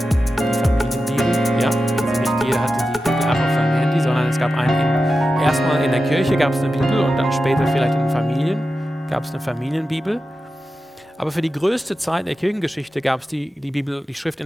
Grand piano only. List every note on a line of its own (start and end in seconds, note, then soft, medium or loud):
0.00 0.37 A#2 loud
0.00 0.38 G#3 medium
0.00 0.39 C#4 loud
0.00 0.39 C5 loud
0.00 2.07 D#5 loud
0.37 1.04 A#2 medium
0.37 1.04 G#3 medium
0.37 1.04 C#4 medium
0.37 1.05 C5 medium
0.37 1.05 F5 medium
1.18 1.84 A#2 loud
1.18 1.84 G#3 loud
1.18 1.85 C#4 loud
1.18 1.85 C5 loud
1.18 1.85 F5 loud
1.98 2.43 A#2 medium
1.98 2.43 G#3 medium
1.98 2.44 C#4 medium
1.98 2.44 C5 medium
1.98 2.07 C#5 medium
1.98 2.24 C6 medium
2.07 2.47 D#5 medium
2.26 2.51 A#5 medium
2.26 2.51 C6 medium
2.26 2.51 D#6 medium
2.53 2.67 G#5 medium
2.53 2.67 C6 medium
2.68 2.94 F5 medium
2.68 2.94 G#5 medium
2.80 3.04 F#5 medium
3.05 3.28 E3 medium
3.05 3.28 D4 medium
3.05 3.29 G4 medium
3.05 3.31 D5 medium
3.05 3.29 F#5 medium
3.32 4.19 D#3 loud
3.32 4.19 C#4 loud
3.32 4.20 F#4 loud
3.32 4.20 F5 loud
4.66 5.32 D#3 medium
4.66 5.33 C#4 medium
4.66 5.33 F#4 medium
4.66 4.94 F5 medium
4.94 5.09 D#5 medium
4.94 5.08 F#5 medium
5.09 5.20 F5 medium
5.09 5.20 G#5 medium
5.21 5.35 F#5 medium
5.21 5.35 A#5 medium
5.36 5.62 A#5 medium
5.36 5.61 C#6 medium
5.46 6.12 C#3 loud
5.46 6.13 C4 loud
5.46 6.13 F4 loud
5.46 6.14 D#5 loud
6.27 6.71 C#3 medium
6.27 6.72 C4 medium
6.27 6.72 F4 medium
6.27 6.73 C5 medium
6.80 7.25 C#3 medium
6.80 7.25 C4 medium
6.80 7.26 F4 medium
6.80 7.09 F5 medium
7.08 7.23 A#5 medium
7.24 7.49 G#5 medium
7.24 7.49 C6 medium
7.50 7.66 F5 medium
7.50 7.76 G#5 medium
7.56 11.91 D#3 medium
7.56 11.95 C#4 medium
7.63 11.99 F#4 medium
7.63 12.02 F5 medium